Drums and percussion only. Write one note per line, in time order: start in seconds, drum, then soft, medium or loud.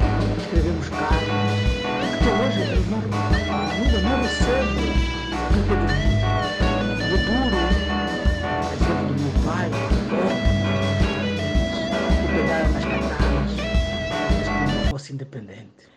0.00 kick medium
0.00 snare medium
0.19 snare medium
0.38 snare medium
0.56 kick medium
0.56 closed hi-hat medium
0.92 snare soft
0.92 closed hi-hat soft
1.11 kick medium
1.11 snare loud
1.11 closed hi-hat medium
1.47 snare soft
1.47 closed hi-hat medium
1.66 kick medium
1.66 snare soft
1.66 closed hi-hat medium
2.02 snare soft
2.02 closed hi-hat medium
2.20 kick medium
2.20 snare loud
2.20 closed hi-hat medium
2.57 snare soft
2.57 closed hi-hat medium
2.75 kick medium
2.75 closed hi-hat medium
3.12 snare soft
3.12 closed hi-hat medium
3.30 kick medium
3.30 snare loud
3.30 closed hi-hat medium
3.67 snare soft
3.67 closed hi-hat medium
3.85 kick medium
3.85 closed hi-hat medium
4.22 snare soft
4.22 closed hi-hat medium
4.40 kick medium
4.40 snare loud
4.40 closed hi-hat medium
4.77 snare soft
4.77 closed hi-hat medium
4.95 kick medium
4.95 closed hi-hat medium
5.32 snare soft
5.32 closed hi-hat medium
5.50 kick medium
5.50 snare loud
5.50 closed hi-hat medium
5.87 snare soft
5.87 closed hi-hat medium
6.05 kick medium
6.05 closed hi-hat medium
6.42 snare soft
6.42 closed hi-hat medium
6.60 kick medium
6.60 snare loud
6.60 closed hi-hat medium
6.97 snare soft
6.97 closed hi-hat medium
7.15 kick medium
7.15 closed hi-hat medium
7.52 snare soft
7.52 closed hi-hat medium
7.70 kick medium
7.70 snare medium
7.70 closed hi-hat medium
8.07 snare soft
8.07 closed hi-hat medium
8.25 kick medium
8.25 closed hi-hat medium
8.62 snare soft
8.62 closed hi-hat medium
8.80 kick medium
8.80 snare loud
8.80 closed hi-hat medium
9.17 snare soft
9.17 closed hi-hat medium
9.36 kick medium
9.36 closed hi-hat medium
9.72 snare soft
9.72 closed hi-hat medium
9.90 kick medium
9.90 snare loud
9.90 closed hi-hat medium
10.27 snare soft
10.27 closed hi-hat medium
10.45 kick medium
10.45 closed hi-hat medium
10.82 snare soft
10.82 closed hi-hat medium
11.00 kick medium
11.00 snare loud
11.00 closed hi-hat medium
11.36 snare soft
11.36 closed hi-hat medium
11.55 kick medium
11.55 closed hi-hat medium
11.91 snare soft
11.91 closed hi-hat medium
12.09 kick medium
12.09 snare medium
12.09 closed hi-hat medium
12.46 snare soft
12.46 closed hi-hat medium
12.65 kick medium
12.65 snare soft
12.65 closed hi-hat medium
13.01 snare soft
13.01 closed hi-hat medium
13.19 kick medium
13.19 snare loud
13.19 closed hi-hat medium
13.56 snare soft
13.56 closed hi-hat medium
13.75 kick medium
13.75 closed hi-hat medium
14.11 snare soft
14.11 closed hi-hat medium
14.29 kick medium
14.29 snare loud
14.29 closed hi-hat medium
14.66 snare soft
14.66 closed hi-hat medium
14.84 kick medium
14.84 snare soft
14.84 closed hi-hat medium